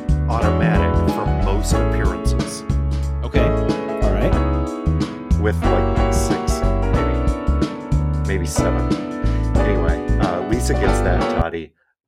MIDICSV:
0, 0, Header, 1, 4, 480
1, 0, Start_track
1, 0, Tempo, 652174
1, 1267, Time_signature, 4, 2, 24, 8
1, 8402, End_track
2, 0, Start_track
2, 0, Title_t, "Grand piano"
2, 0, Program_c, 0, 0
2, 0, Control_c, 0, 64, 127
2, 0, Note_on_c, 0, 57, 75
2, 0, Note_on_c, 0, 59, 69
2, 0, Note_on_c, 0, 62, 68
2, 0, Note_on_c, 0, 66, 71
2, 0, Note_on_c, 0, 71, 82
2, 77, Note_off_c, 0, 57, 0
2, 82, Note_off_c, 0, 59, 0
2, 85, Note_off_c, 0, 62, 0
2, 91, Note_off_c, 0, 66, 0
2, 95, Note_off_c, 0, 71, 0
2, 298, Note_on_c, 0, 56, 84
2, 306, Note_on_c, 0, 62, 77
2, 315, Note_on_c, 0, 64, 74
2, 316, Control_c, 0, 64, 0
2, 326, Note_on_c, 0, 66, 76
2, 332, Note_on_c, 0, 73, 88
2, 462, Control_c, 0, 64, 127
2, 505, Note_off_c, 0, 56, 0
2, 509, Note_off_c, 0, 62, 0
2, 514, Note_off_c, 0, 64, 0
2, 519, Note_off_c, 0, 66, 0
2, 522, Note_off_c, 0, 73, 0
2, 539, Note_on_c, 0, 56, 83
2, 547, Note_on_c, 0, 62, 68
2, 555, Note_on_c, 0, 64, 70
2, 559, Note_on_c, 0, 83, 65
2, 564, Note_on_c, 0, 66, 75
2, 577, Note_on_c, 0, 71, 87
2, 777, Note_off_c, 0, 83, 0
2, 797, Note_on_c, 0, 80, 74
2, 928, Note_off_c, 0, 80, 0
2, 938, Note_on_c, 0, 78, 66
2, 1023, Note_off_c, 0, 78, 0
2, 1026, Note_on_c, 0, 76, 61
2, 1107, Note_off_c, 0, 56, 0
2, 1111, Note_off_c, 0, 62, 0
2, 1115, Note_off_c, 0, 64, 0
2, 1120, Note_off_c, 0, 66, 0
2, 1126, Note_off_c, 0, 71, 0
2, 1250, Note_off_c, 0, 76, 0
2, 1253, Note_on_c, 0, 57, 75
2, 1260, Note_on_c, 0, 61, 75
2, 1270, Note_on_c, 0, 64, 70
2, 1277, Control_c, 0, 64, 0
2, 1278, Note_on_c, 0, 68, 73
2, 1287, Note_on_c, 0, 73, 86
2, 1402, Control_c, 0, 64, 127
2, 1994, Note_off_c, 0, 57, 0
2, 1998, Note_off_c, 0, 61, 0
2, 2003, Note_off_c, 0, 64, 0
2, 2007, Note_off_c, 0, 68, 0
2, 2011, Note_off_c, 0, 73, 0
2, 2458, Note_on_c, 0, 57, 91
2, 2464, Note_on_c, 0, 61, 82
2, 2472, Note_on_c, 0, 64, 76
2, 2482, Note_on_c, 0, 68, 80
2, 2490, Note_on_c, 0, 75, 99
2, 2710, Note_off_c, 0, 64, 0
2, 2712, Note_on_c, 0, 80, 60
2, 2713, Note_on_c, 0, 71, 53
2, 2715, Note_off_c, 0, 68, 0
2, 2718, Note_off_c, 0, 75, 0
2, 2849, Note_off_c, 0, 71, 0
2, 2849, Note_off_c, 0, 80, 0
2, 2857, Note_on_c, 0, 76, 65
2, 2860, Note_on_c, 0, 68, 55
2, 2944, Note_off_c, 0, 76, 0
2, 2946, Note_off_c, 0, 68, 0
2, 2948, Note_on_c, 0, 75, 67
2, 2954, Note_on_c, 0, 66, 53
2, 3026, Note_off_c, 0, 57, 0
2, 3029, Note_off_c, 0, 61, 0
2, 3087, Note_off_c, 0, 75, 0
2, 3090, Note_off_c, 0, 66, 0
2, 3100, Note_on_c, 0, 73, 69
2, 3107, Note_on_c, 0, 64, 57
2, 3176, Note_on_c, 0, 59, 77
2, 3184, Note_off_c, 0, 64, 0
2, 3185, Note_on_c, 0, 63, 69
2, 3195, Control_c, 0, 64, 0
2, 3195, Note_on_c, 0, 64, 73
2, 3202, Note_off_c, 0, 73, 0
2, 3202, Note_on_c, 0, 68, 67
2, 3213, Note_on_c, 0, 73, 81
2, 3319, Control_c, 0, 64, 127
2, 3916, Note_off_c, 0, 59, 0
2, 3921, Note_off_c, 0, 63, 0
2, 3925, Note_off_c, 0, 64, 0
2, 3929, Note_off_c, 0, 68, 0
2, 3934, Note_off_c, 0, 73, 0
2, 4136, Note_on_c, 0, 58, 88
2, 4146, Note_on_c, 0, 64, 87
2, 4153, Note_on_c, 0, 66, 86
2, 4157, Control_c, 0, 64, 0
2, 4163, Note_on_c, 0, 67, 86
2, 4171, Note_on_c, 0, 73, 100
2, 4287, Control_c, 0, 64, 127
2, 4344, Note_off_c, 0, 58, 0
2, 4349, Note_off_c, 0, 64, 0
2, 4352, Note_off_c, 0, 66, 0
2, 4357, Note_off_c, 0, 67, 0
2, 4361, Note_off_c, 0, 73, 0
2, 4379, Note_on_c, 0, 58, 85
2, 4387, Note_on_c, 0, 64, 85
2, 4398, Note_on_c, 0, 66, 83
2, 4404, Note_on_c, 0, 67, 79
2, 4415, Note_on_c, 0, 73, 100
2, 4627, Note_off_c, 0, 64, 0
2, 4632, Note_off_c, 0, 66, 0
2, 4636, Note_off_c, 0, 67, 0
2, 4637, Note_on_c, 0, 78, 58
2, 4641, Note_off_c, 0, 73, 0
2, 4641, Note_on_c, 0, 70, 49
2, 4771, Note_off_c, 0, 78, 0
2, 4773, Note_off_c, 0, 70, 0
2, 4782, Note_on_c, 0, 76, 75
2, 4790, Note_on_c, 0, 67, 57
2, 4867, Note_off_c, 0, 76, 0
2, 4871, Note_off_c, 0, 67, 0
2, 4874, Note_on_c, 0, 73, 68
2, 4879, Note_on_c, 0, 64, 51
2, 4947, Note_off_c, 0, 58, 0
2, 5010, Note_off_c, 0, 73, 0
2, 5013, Note_off_c, 0, 64, 0
2, 5024, Note_on_c, 0, 70, 71
2, 5027, Note_on_c, 0, 61, 54
2, 5102, Note_on_c, 0, 59, 77
2, 5109, Note_on_c, 0, 62, 74
2, 5116, Control_c, 0, 64, 0
2, 5119, Note_on_c, 0, 64, 74
2, 5125, Note_on_c, 0, 69, 79
2, 5136, Note_on_c, 0, 73, 84
2, 5227, Control_c, 0, 64, 127
2, 5247, Note_off_c, 0, 70, 0
2, 5249, Note_off_c, 0, 61, 0
2, 5839, Note_off_c, 0, 59, 0
2, 5842, Note_off_c, 0, 62, 0
2, 5847, Note_off_c, 0, 64, 0
2, 5850, Note_off_c, 0, 69, 0
2, 5856, Note_off_c, 0, 73, 0
2, 6299, Note_on_c, 0, 59, 79
2, 6308, Note_on_c, 0, 62, 76
2, 6316, Note_on_c, 0, 64, 77
2, 6326, Note_on_c, 0, 69, 77
2, 6333, Note_on_c, 0, 74, 87
2, 6867, Note_off_c, 0, 59, 0
2, 6871, Note_off_c, 0, 62, 0
2, 6875, Note_off_c, 0, 64, 0
2, 6880, Note_off_c, 0, 69, 0
2, 6884, Note_off_c, 0, 74, 0
2, 7023, Note_on_c, 0, 58, 62
2, 7032, Note_on_c, 0, 62, 75
2, 7035, Control_c, 0, 64, 0
2, 7037, Note_on_c, 0, 66, 68
2, 7049, Note_on_c, 0, 68, 76
2, 7059, Note_on_c, 0, 74, 91
2, 7067, Note_on_c, 0, 59, 76
2, 7084, Note_off_c, 0, 58, 0
2, 7158, Control_c, 0, 64, 127
2, 7506, Note_off_c, 0, 68, 0
2, 7512, Note_off_c, 0, 66, 0
2, 7517, Note_on_c, 0, 68, 52
2, 7517, Note_on_c, 0, 76, 64
2, 7523, Note_off_c, 0, 74, 0
2, 7651, Note_off_c, 0, 68, 0
2, 7652, Note_off_c, 0, 76, 0
2, 7662, Note_on_c, 0, 78, 60
2, 7764, Note_off_c, 0, 62, 0
2, 7782, Note_off_c, 0, 59, 0
2, 7886, Note_off_c, 0, 78, 0
2, 7902, Note_on_c, 0, 74, 69
2, 7909, Note_on_c, 0, 66, 56
2, 7973, Note_on_c, 0, 59, 88
2, 7980, Note_on_c, 0, 65, 87
2, 7992, Note_on_c, 0, 67, 83
2, 7996, Note_off_c, 0, 74, 0
2, 7996, Control_c, 0, 64, 0
2, 8000, Note_on_c, 0, 69, 91
2, 8008, Note_on_c, 0, 74, 93
2, 8129, Note_off_c, 0, 66, 0
2, 8131, Control_c, 0, 64, 127
2, 8182, Note_off_c, 0, 59, 0
2, 8186, Note_off_c, 0, 65, 0
2, 8192, Note_off_c, 0, 67, 0
2, 8196, Note_off_c, 0, 69, 0
2, 8200, Note_off_c, 0, 74, 0
2, 8213, Note_on_c, 0, 58, 65
2, 8223, Note_on_c, 0, 65, 75
2, 8231, Note_on_c, 0, 67, 82
2, 8240, Note_on_c, 0, 69, 76
2, 8249, Note_on_c, 0, 73, 94
2, 8260, Note_on_c, 0, 59, 84
2, 8279, Note_off_c, 0, 58, 0
2, 8402, Note_off_c, 0, 59, 0
2, 8402, Note_off_c, 0, 65, 0
2, 8402, Note_off_c, 0, 67, 0
2, 8402, Note_off_c, 0, 69, 0
2, 8402, Note_off_c, 0, 73, 0
2, 8402, End_track
3, 0, Start_track
3, 0, Title_t, "Fingered electric bass"
3, 0, Program_c, 1, 33
3, 67, Note_on_c, 1, 38, 88
3, 275, Note_off_c, 1, 38, 0
3, 313, Note_on_c, 1, 40, 97
3, 437, Note_off_c, 1, 40, 0
3, 460, Note_on_c, 1, 52, 90
3, 538, Note_off_c, 1, 52, 0
3, 559, Note_on_c, 1, 40, 75
3, 680, Note_off_c, 1, 40, 0
3, 696, Note_on_c, 1, 40, 85
3, 776, Note_off_c, 1, 40, 0
3, 932, Note_on_c, 1, 38, 73
3, 1013, Note_off_c, 1, 38, 0
3, 1033, Note_on_c, 1, 30, 81
3, 1176, Note_off_c, 1, 30, 0
3, 1176, Note_on_c, 1, 28, 75
3, 1256, Note_off_c, 1, 28, 0
3, 1266, Note_on_c, 1, 33, 93
3, 1474, Note_off_c, 1, 33, 0
3, 1660, Note_on_c, 1, 35, 76
3, 1738, Note_off_c, 1, 35, 0
3, 1989, Note_on_c, 1, 37, 90
3, 2403, Note_off_c, 1, 37, 0
3, 2479, Note_on_c, 1, 33, 78
3, 2681, Note_off_c, 1, 33, 0
3, 2955, Note_on_c, 1, 32, 80
3, 3159, Note_off_c, 1, 32, 0
3, 3189, Note_on_c, 1, 37, 108
3, 3395, Note_off_c, 1, 37, 0
3, 3580, Note_on_c, 1, 39, 94
3, 3658, Note_off_c, 1, 39, 0
3, 3908, Note_on_c, 1, 40, 82
3, 4115, Note_off_c, 1, 40, 0
3, 4154, Note_on_c, 1, 30, 108
3, 4359, Note_off_c, 1, 30, 0
3, 4400, Note_on_c, 1, 31, 93
3, 4602, Note_off_c, 1, 31, 0
3, 4879, Note_on_c, 1, 30, 99
3, 5113, Note_off_c, 1, 30, 0
3, 5113, Note_on_c, 1, 35, 99
3, 5318, Note_off_c, 1, 35, 0
3, 5504, Note_on_c, 1, 37, 86
3, 5580, Note_off_c, 1, 37, 0
3, 5832, Note_on_c, 1, 38, 83
3, 6245, Note_off_c, 1, 38, 0
3, 6322, Note_on_c, 1, 35, 81
3, 6523, Note_off_c, 1, 35, 0
3, 6798, Note_on_c, 1, 33, 85
3, 7000, Note_off_c, 1, 33, 0
3, 7032, Note_on_c, 1, 32, 96
3, 7237, Note_off_c, 1, 32, 0
3, 7425, Note_on_c, 1, 33, 90
3, 7501, Note_off_c, 1, 33, 0
3, 7753, Note_on_c, 1, 35, 76
3, 7958, Note_off_c, 1, 35, 0
3, 7998, Note_on_c, 1, 31, 90
3, 8120, Note_off_c, 1, 31, 0
3, 8143, Note_on_c, 1, 33, 84
3, 8220, Note_off_c, 1, 33, 0
3, 8402, End_track
4, 0, Start_track
4, 0, Title_t, "Drums"
4, 62, Note_on_c, 9, 42, 60
4, 65, Note_on_c, 9, 36, 81
4, 136, Note_off_c, 9, 42, 0
4, 138, Note_off_c, 9, 36, 0
4, 223, Note_on_c, 9, 42, 40
4, 225, Note_on_c, 9, 38, 35
4, 297, Note_off_c, 9, 42, 0
4, 299, Note_off_c, 9, 38, 0
4, 306, Note_on_c, 9, 42, 70
4, 379, Note_off_c, 9, 42, 0
4, 463, Note_on_c, 9, 42, 34
4, 537, Note_off_c, 9, 42, 0
4, 546, Note_on_c, 9, 42, 59
4, 554, Note_on_c, 9, 36, 77
4, 619, Note_off_c, 9, 42, 0
4, 628, Note_off_c, 9, 36, 0
4, 691, Note_on_c, 9, 36, 80
4, 701, Note_on_c, 9, 42, 50
4, 765, Note_off_c, 9, 36, 0
4, 775, Note_off_c, 9, 42, 0
4, 791, Note_on_c, 9, 38, 106
4, 865, Note_off_c, 9, 38, 0
4, 927, Note_on_c, 9, 36, 77
4, 934, Note_on_c, 9, 42, 35
4, 1001, Note_off_c, 9, 36, 0
4, 1008, Note_off_c, 9, 42, 0
4, 1033, Note_on_c, 9, 46, 43
4, 1036, Note_on_c, 9, 38, 28
4, 1107, Note_off_c, 9, 46, 0
4, 1110, Note_off_c, 9, 38, 0
4, 1178, Note_on_c, 9, 42, 42
4, 1251, Note_off_c, 9, 42, 0
4, 1263, Note_on_c, 9, 36, 111
4, 1264, Note_on_c, 9, 42, 88
4, 1337, Note_off_c, 9, 36, 0
4, 1338, Note_off_c, 9, 42, 0
4, 1408, Note_on_c, 9, 42, 27
4, 1482, Note_off_c, 9, 42, 0
4, 1507, Note_on_c, 9, 36, 81
4, 1508, Note_on_c, 9, 42, 70
4, 1580, Note_off_c, 9, 36, 0
4, 1581, Note_off_c, 9, 42, 0
4, 1651, Note_on_c, 9, 42, 44
4, 1724, Note_off_c, 9, 42, 0
4, 1761, Note_on_c, 9, 38, 113
4, 1834, Note_off_c, 9, 38, 0
4, 1898, Note_on_c, 9, 42, 33
4, 1972, Note_off_c, 9, 42, 0
4, 1982, Note_on_c, 9, 42, 61
4, 1984, Note_on_c, 9, 36, 86
4, 2056, Note_off_c, 9, 42, 0
4, 2058, Note_off_c, 9, 36, 0
4, 2142, Note_on_c, 9, 42, 48
4, 2144, Note_on_c, 9, 38, 36
4, 2216, Note_off_c, 9, 42, 0
4, 2218, Note_off_c, 9, 38, 0
4, 2226, Note_on_c, 9, 42, 66
4, 2299, Note_off_c, 9, 42, 0
4, 2382, Note_on_c, 9, 42, 36
4, 2456, Note_off_c, 9, 42, 0
4, 2464, Note_on_c, 9, 42, 54
4, 2474, Note_on_c, 9, 36, 83
4, 2538, Note_off_c, 9, 42, 0
4, 2548, Note_off_c, 9, 36, 0
4, 2624, Note_on_c, 9, 42, 48
4, 2698, Note_off_c, 9, 42, 0
4, 2714, Note_on_c, 9, 38, 106
4, 2787, Note_off_c, 9, 38, 0
4, 2859, Note_on_c, 9, 42, 34
4, 2933, Note_off_c, 9, 42, 0
4, 2957, Note_on_c, 9, 42, 61
4, 2960, Note_on_c, 9, 38, 28
4, 3031, Note_off_c, 9, 42, 0
4, 3033, Note_off_c, 9, 38, 0
4, 3097, Note_on_c, 9, 42, 42
4, 3170, Note_off_c, 9, 42, 0
4, 3185, Note_on_c, 9, 36, 115
4, 3186, Note_on_c, 9, 42, 73
4, 3258, Note_off_c, 9, 36, 0
4, 3260, Note_off_c, 9, 42, 0
4, 3333, Note_on_c, 9, 42, 27
4, 3407, Note_off_c, 9, 42, 0
4, 3433, Note_on_c, 9, 42, 70
4, 3507, Note_off_c, 9, 42, 0
4, 3574, Note_on_c, 9, 42, 43
4, 3648, Note_off_c, 9, 42, 0
4, 3683, Note_on_c, 9, 38, 107
4, 3756, Note_off_c, 9, 38, 0
4, 3905, Note_on_c, 9, 42, 67
4, 3906, Note_on_c, 9, 36, 81
4, 3979, Note_off_c, 9, 42, 0
4, 3980, Note_off_c, 9, 36, 0
4, 4066, Note_on_c, 9, 42, 40
4, 4139, Note_off_c, 9, 42, 0
4, 4147, Note_on_c, 9, 42, 71
4, 4221, Note_off_c, 9, 42, 0
4, 4387, Note_on_c, 9, 42, 65
4, 4396, Note_on_c, 9, 36, 86
4, 4460, Note_off_c, 9, 42, 0
4, 4470, Note_off_c, 9, 36, 0
4, 4534, Note_on_c, 9, 36, 81
4, 4545, Note_on_c, 9, 42, 46
4, 4608, Note_off_c, 9, 36, 0
4, 4618, Note_off_c, 9, 42, 0
4, 4635, Note_on_c, 9, 38, 95
4, 4709, Note_off_c, 9, 38, 0
4, 4772, Note_on_c, 9, 36, 81
4, 4782, Note_on_c, 9, 42, 35
4, 4845, Note_off_c, 9, 36, 0
4, 4855, Note_off_c, 9, 42, 0
4, 4881, Note_on_c, 9, 42, 57
4, 4884, Note_on_c, 9, 38, 28
4, 4955, Note_off_c, 9, 42, 0
4, 4958, Note_off_c, 9, 38, 0
4, 5020, Note_on_c, 9, 42, 44
4, 5094, Note_off_c, 9, 42, 0
4, 5108, Note_on_c, 9, 36, 98
4, 5110, Note_on_c, 9, 42, 74
4, 5182, Note_off_c, 9, 36, 0
4, 5183, Note_off_c, 9, 42, 0
4, 5255, Note_on_c, 9, 42, 31
4, 5329, Note_off_c, 9, 42, 0
4, 5352, Note_on_c, 9, 36, 80
4, 5354, Note_on_c, 9, 42, 72
4, 5425, Note_off_c, 9, 36, 0
4, 5427, Note_off_c, 9, 42, 0
4, 5496, Note_on_c, 9, 42, 49
4, 5569, Note_off_c, 9, 42, 0
4, 5605, Note_on_c, 9, 38, 115
4, 5679, Note_off_c, 9, 38, 0
4, 5742, Note_on_c, 9, 42, 31
4, 5816, Note_off_c, 9, 42, 0
4, 5825, Note_on_c, 9, 42, 73
4, 5828, Note_on_c, 9, 36, 78
4, 5899, Note_off_c, 9, 42, 0
4, 5902, Note_off_c, 9, 36, 0
4, 5986, Note_on_c, 9, 42, 42
4, 6059, Note_off_c, 9, 42, 0
4, 6069, Note_on_c, 9, 42, 69
4, 6143, Note_off_c, 9, 42, 0
4, 6225, Note_on_c, 9, 42, 35
4, 6299, Note_off_c, 9, 42, 0
4, 6306, Note_on_c, 9, 42, 63
4, 6318, Note_on_c, 9, 36, 82
4, 6379, Note_off_c, 9, 42, 0
4, 6392, Note_off_c, 9, 36, 0
4, 6466, Note_on_c, 9, 42, 50
4, 6539, Note_off_c, 9, 42, 0
4, 6554, Note_on_c, 9, 38, 107
4, 6627, Note_off_c, 9, 38, 0
4, 6703, Note_on_c, 9, 42, 36
4, 6776, Note_off_c, 9, 42, 0
4, 6802, Note_on_c, 9, 46, 46
4, 6805, Note_on_c, 9, 38, 28
4, 6876, Note_off_c, 9, 46, 0
4, 6879, Note_off_c, 9, 38, 0
4, 6942, Note_on_c, 9, 42, 47
4, 7015, Note_off_c, 9, 42, 0
4, 7029, Note_on_c, 9, 36, 112
4, 7029, Note_on_c, 9, 42, 81
4, 7103, Note_off_c, 9, 36, 0
4, 7103, Note_off_c, 9, 42, 0
4, 7174, Note_on_c, 9, 42, 28
4, 7248, Note_off_c, 9, 42, 0
4, 7273, Note_on_c, 9, 36, 84
4, 7275, Note_on_c, 9, 42, 71
4, 7347, Note_off_c, 9, 36, 0
4, 7349, Note_off_c, 9, 42, 0
4, 7416, Note_on_c, 9, 42, 47
4, 7490, Note_off_c, 9, 42, 0
4, 7525, Note_on_c, 9, 38, 107
4, 7599, Note_off_c, 9, 38, 0
4, 7745, Note_on_c, 9, 42, 71
4, 7749, Note_on_c, 9, 36, 87
4, 7819, Note_off_c, 9, 42, 0
4, 7823, Note_off_c, 9, 36, 0
4, 7906, Note_on_c, 9, 42, 45
4, 7908, Note_on_c, 9, 38, 34
4, 7980, Note_off_c, 9, 42, 0
4, 7982, Note_off_c, 9, 38, 0
4, 8006, Note_on_c, 9, 38, 51
4, 8079, Note_off_c, 9, 38, 0
4, 8242, Note_on_c, 9, 38, 61
4, 8316, Note_off_c, 9, 38, 0
4, 8402, End_track
0, 0, End_of_file